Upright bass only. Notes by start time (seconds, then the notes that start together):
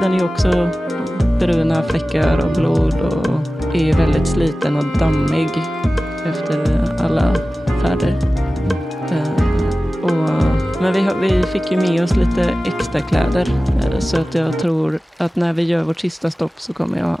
0.39 G1
1.20 A#1
1.88 B1
2.22 D2
2.57 C3
2.91 C2
3.25 C3
3.59 C2
3.93 F1
4.95 G1
5.85 G1
6.65 A#1
7.34 B1
7.67 B1
8.02 C2
8.56 C2
9.38 F1
10.40 G1
11.30 G1
12.11 A#1
12.80 B1
13.13 B1
13.47 C2
14.02 C2